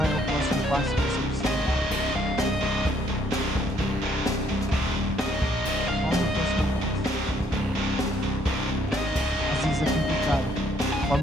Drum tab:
CC |----------------|x---------------|----------------|x---------------|
HH |o---o---o---o---|----o---o---o---|o---o---o---o---|----o---o---o---|
SD |----o-------o---|----o-------o---|----o--o----o---|----o-------o---|
BD |o-------o-----o-|--------o-----oo|o-------o-----o-|--------o-----oo|

CC |--------------x-|----------------|
HH |o---o---o---o---|----o---o---o---|
SD |----o-------o-o-|----o--o----o---|
BD |o-------o-----o-|--------o-----oo|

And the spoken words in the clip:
é o próximo passo que você precisa dar? Qual é o próximo passo? Às vezes é complicado. Eu falo